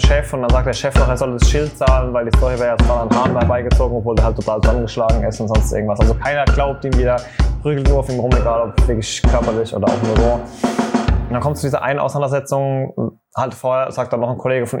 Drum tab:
HH |x-----x--x--x-----o--x--x-----o--x--------------|x-----x--x--x-----x--x--x-----x--x--x-----x--x--|x-----x--x--x-----x--x--------------------------|------------------------------------------------|
SD |------------r-----------------------o---o-------|------------r-----------------r-----r-----------|------------r-----------o-o-----o-o-o-----o-o-o-|------------------------------------------------|
T2 |------------------------------------------o-----|------------------------------------------------|------------------------------------------------|------------------------------------------------|
FT |--------------------------------------------o---|------------------------------------------------|------------------------------------------------|o-----------------------------------------------|
BD |o-----o-----o-----o-----o-----o-----o-----------|o-----o-----o-----o-----o-----o-----o-----o-----|o-----o-----o-----o-----o-----------o-----------|o-----------------------------------------------|